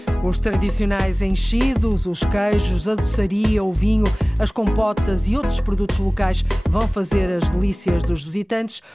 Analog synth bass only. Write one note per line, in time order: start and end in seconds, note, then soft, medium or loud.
0.08 0.47 E1 loud
0.53 0.93 E1 medium
0.99 1.25 F#1 medium
1.30 1.69 E1 loud
1.76 2.02 E1 medium
2.22 2.35 F#1 loud
2.53 2.79 G#1 loud
2.98 3.24 A1 medium
3.44 3.57 G#1 medium
3.75 4.14 G#1 loud
4.21 4.47 A1 medium
4.67 4.80 G#1 loud
4.97 5.36 E1 loud
5.43 5.82 E1 medium
5.89 6.15 F#1 medium
6.20 6.59 E1 loud
6.66 6.92 E1 medium
7.12 7.25 F#1 medium
7.42 7.68 G#1 loud
7.88 8.14 A1 medium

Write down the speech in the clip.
Os tradicionais enchidos, os queijos, a doçaria, o vinho, as compotas e outros produtos locais vão fazer as delícias dos visitantes.